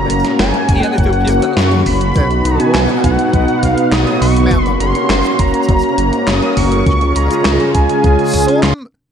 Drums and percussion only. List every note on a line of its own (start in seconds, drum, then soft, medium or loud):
0.10 closed hi-hat medium
0.25 snare soft
0.25 closed hi-hat medium
0.39 snare loud
0.39 closed hi-hat medium
0.54 closed hi-hat soft
0.69 kick loud
0.69 closed hi-hat medium
0.83 closed hi-hat medium
0.98 kick loud
0.98 closed hi-hat medium
1.13 closed hi-hat soft
1.28 closed hi-hat medium
1.42 closed hi-hat medium
1.57 snare loud
1.57 closed hi-hat medium
1.71 closed hi-hat soft
1.86 kick medium
1.86 open hi-hat medium
2.01 closed hi-hat medium
2.16 kick loud
2.16 closed hi-hat medium
2.31 closed hi-hat soft
2.45 closed hi-hat medium
2.60 closed hi-hat medium
2.75 snare loud
2.75 clap medium
2.75 closed hi-hat medium
2.89 closed hi-hat soft
3.04 kick loud
3.04 closed hi-hat medium
3.19 closed hi-hat medium
3.33 kick loud
3.33 closed hi-hat soft
3.48 closed hi-hat soft
3.63 kick medium
3.63 closed hi-hat medium
3.78 closed hi-hat soft
3.92 snare loud
3.92 clap medium
3.92 closed hi-hat medium
4.07 closed hi-hat soft
4.22 open hi-hat medium
4.37 closed hi-hat medium
4.51 kick loud
4.51 closed hi-hat medium
4.66 closed hi-hat soft
4.80 closed hi-hat medium
4.95 closed hi-hat medium
5.10 snare loud
5.10 clap loud
5.10 closed hi-hat medium
5.25 closed hi-hat soft
5.39 kick loud
5.39 closed hi-hat medium
5.54 closed hi-hat soft
5.69 kick loud
5.69 closed hi-hat medium
5.83 closed hi-hat soft
5.98 closed hi-hat medium
6.13 closed hi-hat soft
6.27 snare loud
6.27 clap loud
6.27 closed hi-hat medium
6.42 closed hi-hat soft
6.57 kick medium
6.57 open hi-hat medium
6.72 closed hi-hat medium
6.86 kick loud
6.86 closed hi-hat medium
7.01 closed hi-hat soft
7.16 closed hi-hat medium
7.31 closed hi-hat medium
7.45 snare loud
7.45 clap loud
7.45 closed hi-hat medium
7.60 closed hi-hat soft
7.75 kick loud
7.75 closed hi-hat medium
7.89 closed hi-hat medium
8.04 kick loud
8.04 closed hi-hat medium
8.19 closed hi-hat soft
8.34 kick medium
8.34 closed hi-hat medium
8.48 closed hi-hat medium
8.63 snare loud
8.63 clap loud
8.63 closed hi-hat medium